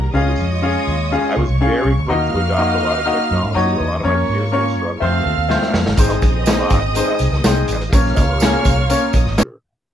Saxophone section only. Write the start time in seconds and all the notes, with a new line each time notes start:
0.14 G#3 F4 C#5
2.09 A#3 F#4 D#5
4.04 A#3 F4 C#5
5.01 C4 A4 F5
5.98 C4 G#4 D#5
7.92 A#3 F4 C#5